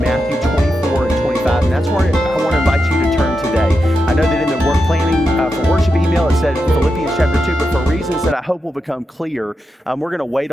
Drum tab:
RD |x-xxx-xxx-xxx-xx|x-xxx-xxx-xxx-xx|x-xxx-xxx-xxx-xx|x-xxx-xxx-xxx-xx|
SD |r-r-r-r-r-r-r--r|r-r-r-r-r-r-r--r|r-r-r-r-r-r-r--r|r-r-r-r-r-r-r--r|
BD |o--oo--oo--oo--o|o--oo--oo--oo--o|o--oo--oo--oo--o|o--oo--oo--oo--o|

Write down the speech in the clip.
Matthew 24 and 25. And that's where I want to invite you to turn today. I know that in the work planning uh, for worship email, it said Philippians chapter 2, but for reasons that I hope will become clear, um, we're going to wait